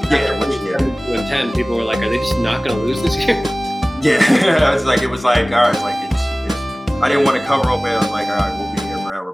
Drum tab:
HH |x-xxx-x-|x-xxx-x-|x-xxx-x-|x-xxx-x-|
SD |--r---r-|--r---r-|--o---o-|--o---o-|
BD |o---o---|o---o---|o---o---|o---o---|

HH |x-xxx-x-|x-xxx-x-|
SD |--o---o-|--o---o-|
BD |o---o---|o---o---|